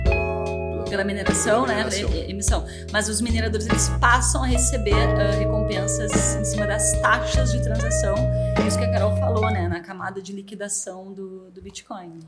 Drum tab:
HH |xxxxxxxxxxxx|xxxxxxxxxxxx|
SD |---o-o---o--|---o-----o--|
BD |o----oo----o|o----oo-----|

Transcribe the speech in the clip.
Pela, pela, pela mineração, pela mineração. né? Emissão. Mas os mineradores, eles passam a receber uh, recompensas em cima das taxas de transação. Isso que a Carol falou, né? Na camada de liquidação do, do Bitcoin.